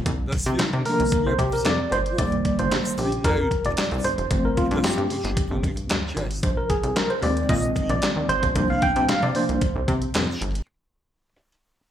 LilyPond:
<<
  \new Staff \with { instrumentName = "Tine electric piano" } { \time 4/4 \key c \minor \tempo 4 = 113 r4. bes'8. c''16 g'16 bes'16 d''8 c''8 | d''8. c''8. g'8 bes'8. d''8. c''8~ | c''16 bes'16 f'8 g'4. r4. | c''16 bes'16 aes'8 bes'16 c''16 d''8 ees''8. d''8. c''8~ |
c''16 f''16 g''8 f''16 d''16 c''4 r4. | }
  \new Staff \with { instrumentName = "Tine electric piano" } { \clef bass \time 4/4 \key c \minor r4. <d f bes>8 r2 | <ees g bes>4. r2 r8 | <f a c'>4. r2 r8 | r4. <ees aes c'>2~ <ees aes c'>8 |
<f bes d'>4. <f bes d'>8 r2 | }
  \new Staff \with { instrumentName = "Analog synth bass" } { \clef bass \time 4/4 \key c \minor c,8 r16 c16 c16 c16 r16 c,16 r16 c,16 c8 f,8 g,,8 | f,,8. g,,16 r8 bes,,8 f,8 r16 f,,16 r16 c,16 g,,16 f,,16 | g,,8 r16 g,16 g,16 g,16 r16 g,,16 r16 g,,16 g,8 d,8 aes,,8 | bes,,8. c,16 r8 ees,8 bes,8 r16 bes,,16 r16 ees,16 aes,,16 bes,,16 |
c,8 r16 c16 c16 c16 r16 c,16 r16 c,16 c8 f,8 g,,8 | }
  \new DrumStaff \with { instrumentName = "Drums" } \drummode { \time 4/4 <hh bd>8 <hh bd>16 hh16 <hc hh sn>16 hh16 hho16 hh16 <hh bd>8 <hh bd>16 hh16 <hc hh sn>8 hh16 hh16 | <hh bd>16 hh16 <hh bd>16 hh16 <hc hh sn>16 hh16 hho16 hh16 <hh bd>8 <hh bd>16 hh16 <hc hh sn>16 hh16 hh16 hh16 | <hh bd>8 <hh bd>16 hh16 <hc hh sn>16 hh16 hho16 hh16 <hh bd>8 <hh bd>16 hh16 <hc hh sn>8 hh16 hh16 | <hh bd>8 <hh bd>16 hh16 <hc hh sn>16 hh16 hho16 hh16 <hh bd>8 <hh bd>16 hh16 <hc hh sn>8 hh16 <hh bd>16 |
<hh bd>8 <hh bd>16 hh16 <hc hh sn>16 hh16 hho16 hh16 <hh bd>8 <hh bd>16 hh16 <hc hh sn>8 hh16 hh16 | }
>>